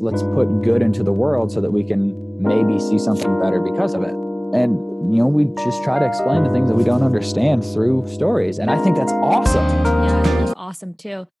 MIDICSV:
0, 0, Header, 1, 6, 480
1, 0, Start_track
1, 0, Key_signature, -3, "major"
1, 0, Tempo, 779221
1, 67, Time_signature, 4, 2, 24, 8
1, 6489, End_track
2, 0, Start_track
2, 0, Title_t, "Tonewheel organ"
2, 0, Program_c, 0, 16
2, 5828, Note_on_c, 0, 77, 55
2, 5829, Note_on_c, 0, 87, 60
2, 5830, Note_on_c, 0, 62, 57
2, 5831, Note_on_c, 0, 79, 55
2, 6489, Note_off_c, 0, 62, 0
2, 6489, Note_off_c, 0, 77, 0
2, 6489, Note_off_c, 0, 79, 0
2, 6489, Note_off_c, 0, 87, 0
2, 6489, End_track
3, 0, Start_track
3, 0, Title_t, "Hollow-body jazz guitar"
3, 0, Program_c, 1, 26
3, 6313, Note_on_c, 1, 58, 73
3, 6316, Note_on_c, 1, 65, 65
3, 6321, Note_on_c, 1, 67, 66
3, 6323, Note_on_c, 1, 74, 72
3, 6411, Note_off_c, 1, 58, 0
3, 6412, Note_off_c, 1, 65, 0
3, 6415, Note_off_c, 1, 67, 0
3, 6416, Note_off_c, 1, 74, 0
3, 6489, End_track
4, 0, Start_track
4, 0, Title_t, "Tine electric piano"
4, 0, Program_c, 2, 4
4, 0, Control_c, 2, 64, 127
4, 61, Note_on_c, 2, 43, 52
4, 67, Note_on_c, 2, 56, 45
4, 71, Note_on_c, 2, 62, 48
4, 75, Control_c, 2, 64, 0
4, 76, Note_on_c, 2, 63, 43
4, 81, Note_on_c, 2, 65, 47
4, 86, Note_on_c, 2, 71, 54
4, 179, Control_c, 2, 64, 127
4, 1480, Note_off_c, 2, 43, 0
4, 1482, Note_off_c, 2, 56, 0
4, 1484, Note_off_c, 2, 62, 0
4, 1487, Note_off_c, 2, 63, 0
4, 1489, Note_off_c, 2, 65, 0
4, 1492, Note_off_c, 2, 71, 0
4, 1506, Note_on_c, 2, 56, 56
4, 1509, Note_on_c, 2, 60, 57
4, 1513, Note_on_c, 2, 62, 52
4, 1515, Control_c, 2, 64, 0
4, 1515, Note_on_c, 2, 65, 51
4, 1519, Note_on_c, 2, 70, 66
4, 1613, Control_c, 2, 64, 127
4, 1976, Note_off_c, 2, 62, 0
4, 1979, Note_on_c, 2, 55, 52
4, 1984, Note_on_c, 2, 62, 45
4, 1986, Note_off_c, 2, 56, 0
4, 1987, Note_off_c, 2, 65, 0
4, 1988, Note_off_c, 2, 60, 0
4, 1990, Note_on_c, 2, 63, 44
4, 1993, Note_off_c, 2, 70, 0
4, 1995, Note_on_c, 2, 65, 53
4, 1996, Control_c, 2, 64, 0
4, 2002, Note_on_c, 2, 70, 55
4, 2093, Control_c, 2, 64, 127
4, 3410, Note_off_c, 2, 70, 0
4, 3432, Note_on_c, 2, 82, 53
4, 3435, Note_on_c, 2, 74, 41
4, 3657, Note_off_c, 2, 82, 0
4, 3659, Note_off_c, 2, 74, 0
4, 3670, Note_on_c, 2, 77, 61
4, 3801, Note_off_c, 2, 77, 0
4, 3812, Note_on_c, 2, 75, 50
4, 3815, Note_on_c, 2, 67, 46
4, 3878, Note_off_c, 2, 55, 0
4, 3881, Note_off_c, 2, 62, 0
4, 3884, Note_off_c, 2, 63, 0
4, 3886, Note_off_c, 2, 65, 0
4, 3899, Note_on_c, 2, 43, 53
4, 3903, Note_on_c, 2, 56, 49
4, 3907, Note_on_c, 2, 62, 52
4, 3911, Note_on_c, 2, 63, 48
4, 3916, Control_c, 2, 64, 0
4, 3917, Note_on_c, 2, 65, 48
4, 3922, Note_on_c, 2, 71, 61
4, 4011, Control_c, 2, 64, 127
4, 4038, Note_off_c, 2, 75, 0
4, 4039, Note_off_c, 2, 67, 0
4, 5318, Note_off_c, 2, 43, 0
4, 5320, Note_off_c, 2, 56, 0
4, 5322, Note_off_c, 2, 62, 0
4, 5324, Note_off_c, 2, 63, 0
4, 5327, Note_off_c, 2, 65, 0
4, 5330, Note_off_c, 2, 71, 0
4, 5343, Note_on_c, 2, 56, 59
4, 5344, Note_on_c, 2, 60, 53
4, 5347, Note_on_c, 2, 82, 60
4, 5349, Note_on_c, 2, 61, 45
4, 5352, Note_on_c, 2, 65, 53
4, 5354, Control_c, 2, 64, 0
4, 5355, Note_on_c, 2, 70, 60
4, 5388, Note_on_c, 2, 62, 55
4, 5394, Note_off_c, 2, 61, 0
4, 5483, Control_c, 2, 64, 127
4, 5570, Note_off_c, 2, 82, 0
4, 5591, Note_on_c, 2, 77, 58
4, 5812, Note_off_c, 2, 77, 0
4, 5825, Note_off_c, 2, 56, 0
4, 5825, Note_on_c, 2, 72, 87
4, 5826, Note_off_c, 2, 60, 0
4, 5826, Note_off_c, 2, 62, 0
4, 5827, Note_on_c, 2, 53, 50
4, 5829, Note_off_c, 2, 65, 0
4, 5830, Note_on_c, 2, 55, 40
4, 5831, Note_off_c, 2, 70, 0
4, 5833, Control_c, 2, 64, 0
4, 5834, Note_on_c, 2, 62, 51
4, 5835, Note_on_c, 2, 60, 71
4, 5942, Control_c, 2, 64, 127
4, 6055, Note_off_c, 2, 60, 0
4, 6066, Note_on_c, 2, 70, 91
4, 6073, Note_off_c, 2, 72, 0
4, 6076, Note_on_c, 2, 58, 71
4, 6161, Note_off_c, 2, 53, 0
4, 6163, Note_off_c, 2, 55, 0
4, 6165, Note_off_c, 2, 62, 0
4, 6489, Note_off_c, 2, 58, 0
4, 6489, Note_off_c, 2, 70, 0
4, 6489, End_track
5, 0, Start_track
5, 0, Title_t, "Analog synth bass"
5, 0, Program_c, 3, 38
5, 5833, Note_on_c, 3, 39, 102
5, 6425, Note_off_c, 3, 39, 0
5, 6489, End_track
6, 0, Start_track
6, 0, Title_t, "Drums"
6, 5827, Note_on_c, 9, 36, 96
6, 5827, Note_on_c, 9, 49, 82
6, 5830, Note_on_c, 9, 82, 61
6, 5888, Note_off_c, 9, 36, 0
6, 5889, Note_off_c, 9, 49, 0
6, 5892, Note_off_c, 9, 82, 0
6, 5967, Note_on_c, 9, 82, 46
6, 6029, Note_off_c, 9, 82, 0
6, 6068, Note_on_c, 9, 82, 46
6, 6073, Note_on_c, 9, 42, 67
6, 6129, Note_off_c, 9, 82, 0
6, 6135, Note_off_c, 9, 42, 0
6, 6212, Note_on_c, 9, 82, 42
6, 6273, Note_off_c, 9, 82, 0
6, 6309, Note_on_c, 9, 26, 58
6, 6309, Note_on_c, 9, 82, 59
6, 6310, Note_on_c, 9, 42, 78
6, 6317, Note_on_c, 9, 38, 106
6, 6321, Note_off_c, 9, 26, 0
6, 6321, Note_on_c, 9, 26, 75
6, 6371, Note_off_c, 9, 82, 0
6, 6372, Note_off_c, 9, 42, 0
6, 6378, Note_off_c, 9, 38, 0
6, 6383, Note_off_c, 9, 26, 0
6, 6447, Note_on_c, 9, 82, 44
6, 6489, Note_off_c, 9, 82, 0
6, 6489, End_track
0, 0, End_of_file